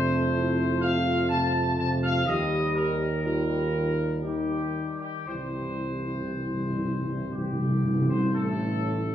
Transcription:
Already playing: tuba F2, trombone section C3 A3, french horn section D4, trumpet section C5
0.36 french horn section E4
0.81 french horn section F4, trumpet section F5
1.29 trombone section C3 A3, trumpet section A5
1.78 trombone section C3, trumpet section A5
2.02 trumpet section F5
2.26 tuba D#2, trombone section D#3 G3, french horn section G4, trumpet section D#5
2.75 trumpet section A#4
3.23 trombone section D#3 G3, french horn section F4, trumpet section A#4
4.23 trombone section D#3 G3, french horn section D#4, trumpet section G4
5.00 trumpet section G4
5.27 tuba C2, timpani C3, trombone section E3 G3, french horn section E4, trumpet section C5
5.35 timpani C3
5.43 timpani C3
5.51 timpani C3
5.59 timpani C3
5.74 timpani C3
5.90 timpani C3
5.98 timpani C3
6.06 timpani C3
6.14 timpani C3
6.22 timpani C3
6.30 timpani C3
6.39 timpani C3
6.46 timpani C3
6.54 timpani C3
6.61 timpani C3
6.70 timpani C3
6.77 timpani C3
6.85 timpani C3
6.93 timpani C3
7.01 timpani C3
7.08 timpani C3
7.15 timpani C3
7.23 timpani C3
7.29 timpani C3, trumpet section G4
7.38 timpani C3
7.45 timpani C3
7.53 timpani C3
7.61 timpani C3
7.69 timpani C3
7.77 timpani C3
7.85 timpani C3
7.93 timpani C3
8.01 timpani C3
8.09 timpani C3, trumpet section C5
8.17 timpani C3
8.25 timpani C3
8.34 tuba A1, trombone section A2, french horn section A3, trumpet section A4

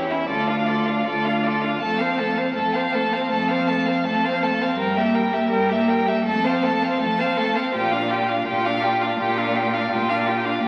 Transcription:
Already playing: cello E2, viola E4, violin G4 C#5
0.09 viola C#4, violin E4 E5
0.28 cello D2, viola F4, violin A4 D5
0.47 viola D4, violin F4 F5
0.66 viola F4, violin A4 D5
0.86 viola D4, violin F4 F5
1.06 cello D2, viola F4, violin A4 D5
1.24 viola D4, violin F4 F5
1.43 viola F4, violin A4 D5
1.62 viola D4, violin F4 F5
1.80 cello F2, viola A3, violin A4 A5
1.98 viola C4, violin C5 F5
2.18 viola A3, violin A4 A5
2.35 viola C4, violin C5 F5
2.54 cello F2, viola A3, violin A4 A5
2.74 viola C4, violin C5 F5
2.92 viola A3, violin A4 A5
3.13 viola C4, violin C5 F5
3.31 cello F2, viola A3, violin A4 A5
3.48 viola C4, violin C5 F5
3.67 viola A3, violin A4 A5
3.86 viola C4, violin C5 F5
4.05 cello F2, viola A3, violin A4 A5
4.24 viola C4, violin C5 F5
4.43 viola A3, violin A4 A5
4.61 viola C4, violin C5 F5
4.78 cello G2, viola G3, violin A#4 G5
4.96 viola A#3, violin G4 E5
5.14 viola G3, violin A#4 G5
5.32 viola A#3, violin G4 E5
5.50 cello G2, viola G3, violin A#4 G5
5.70 viola A#3, violin G4 E5
5.88 viola G3, violin A#4 G5
6.06 viola A#3, violin G4 E5
6.25 cello F2, viola A3, violin A4 A5
6.45 viola C4, violin C5 F5
6.63 viola A3, violin A4 A5
6.83 viola C4, violin C5 F5
7.01 cello F2, viola A3, violin A4 A5
7.19 viola C4, violin C5 F5
7.37 viola A3, violin A4 A5
7.56 viola C4, violin C5 F5
7.74 cello A#2, viola F4, violin G4 G5
7.91 viola D4, violin F4 F5
8.10 viola F4, violin G4 G5
8.27 viola D4, violin F4 F5
8.46 cello A#2, viola F4, violin G4 G5
8.65 viola D4, violin F4 F5
8.83 viola F4, violin G4 G5
9.01 viola D4, violin F4 F5
9.19 cello A#2, viola F4, violin G4 G5
9.37 viola D4, violin F4 F5
9.55 viola F4, violin G4 G5
9.73 viola D4, violin F4 F5
9.91 cello A#2, viola F4, violin G4 G5
10.09 viola D4, violin F4 F5
10.26 viola F4, violin G4 G5
10.44 viola D4, violin F4 F5
10.63 cello A#2, viola A#3, violin G4 G5

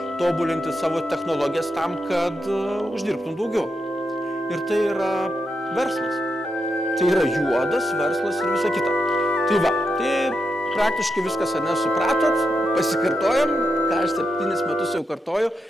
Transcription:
Already playing: bassoon G2, french horn C4, clarinet G4, oboe E5, flute C6
0.21 bassoon G2, french horn C4, clarinet G4, flute C6
0.75 french horn D4, clarinet G4, flute C6
1.29 bassoon G2, french horn E4, clarinet G4, flute B5
1.82 french horn D4, clarinet G4, flute B5
2.36 bassoon G2, french horn C4, clarinet G4, flute B5
2.89 french horn B3, clarinet G4, flute B5
3.41 bassoon C3, french horn E4, clarinet C5, flute C6
4.97 flute D6
5.46 french horn E4, clarinet C5, oboe G5, flute E6
5.96 oboe A5
6.44 bassoon A2, french horn E4, clarinet C5, oboe G5, flute G6
7.43 bassoon G2, french horn F4, clarinet B4, flute F6
8.38 oboe B5, flute E6
8.63 flute C6
8.87 flute D6
9.37 oboe A5
9.86 oboe G5
10.32 oboe B5
11.24 bassoon A2, french horn E4, clarinet C5, oboe E5, flute C6
12.66 flute D6
12.91 flute F6
13.16 bassoon G2, french horn E4, clarinet C5, flute E6
14.17 bassoon G2, french horn F4, clarinet B4, oboe F5, flute D6
14.43 flute E6
14.69 flute D6

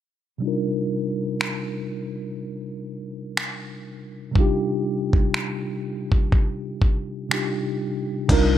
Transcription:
0.38 tine electric piano C3 G3 D4
0.44 tine electric piano D#4 F4 A#4
1.41 finger snap
3.37 finger snap
4.31 tine electric piano C3 G3 D4
4.36 tine electric piano D#4 F4, kick
4.40 tine electric piano G4
5.13 kick
5.34 finger snap
6.12 kick
6.32 kick
6.82 kick
7.29 tine electric piano C3 G3 D4 D#4 F4, finger snap
7.33 tine electric piano G4
8.28 808-style bass C2, tine electric piano C3 G3 D4 D#4 F4, kick, closed hi-hat, crash
8.32 tine electric piano A#4

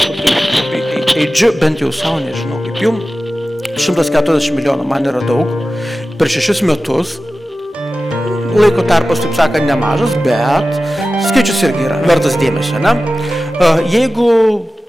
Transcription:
Already playing: guzheng D3 G3, xiao D5
0.17 xiao D5
0.52 guzheng C3, xiao C5
1.98 xiao D5
2.16 xiao C5
2.33 guzheng A#2, xiao A#4
2.71 xiao C5
2.89 xiao G4
3.08 xiao A#4
3.62 xiao C5
3.77 guzheng D3, xiao D5
4.87 xiao D5
5.04 xiao C5
5.20 guzheng A#2, xiao A#4
5.59 xiao C5
6.32 xiao C5
6.68 xiao G4
6.76 xiao A#4
6.83 xiao G4
6.90 xiao A#4
6.99 xiao G4
7.06 xiao A#4
7.14 xiao G4
7.23 xiao A#4
7.31 xiao G4
7.38 xiao A#4
7.49 xiao G4
7.74 cello D3, pipa D5, xiao D5
7.92 xiao C5, pipa C5
8.10 guzheng A#2, cello A#2, xiao A#4, pipa A#4
8.49 guzheng F3
8.85 guzheng A#3
9.19 guzheng C4, pipa C5
9.56 cello D3, xiao D5, pipa D5
9.79 xiao A#4, pipa A#4
10.04 xiao C5, pipa C5
10.27 cello D3, xiao D5, pipa D5
10.97 guzheng G3, cello G3, xiao G5, pipa G5
11.05 xiao A#5
11.12 xiao G5, pipa G5
11.24 xiao F5, pipa F5
11.47 xiao F5, pipa F5
11.71 cello D3, xiao D5, pipa D5
12.08 xiao C5, pipa C5
12.33 xiao A#4, pipa A#4
12.57 xiao C5
12.81 xiao D5, pipa D5
13.05 xiao A#4, pipa A#4
13.29 xiao C5, pipa C5
13.53 xiao D5, pipa D5
13.78 xiao C5, pipa C5

